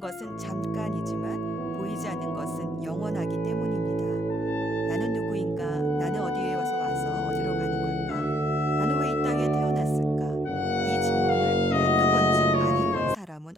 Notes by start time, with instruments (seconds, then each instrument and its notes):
Already playing: euphonium F4, cornet F5
0.24 tuba A1, euphonium E3 A3, french horn section E4, cornet C#5
1.58 tuba G#1, euphonium B3
2.87 tuba A1, euphonium C#4, french horn section A4, cornet B4
4.31 cornet A5
5.58 tuba D2, euphonium D3 B3, cornet F#5
6.83 tuba C#2, euphonium E3
8.08 tuba D2, euphonium D3 A3, french horn section F#4, cornet E5
9.29 cornet D5
10.46 tuba F#1, euphonium C#3 A#3, french horn section F#4, cornet F#5
11.29 cornet F5
11.72 euphonium C#3 A3, french horn section F#4, cornet D#5
12.33 french horn section F4
12.54 cornet C#5
12.94 tuba G#1, euphonium C3 G#3, french horn section D#4, cornet C5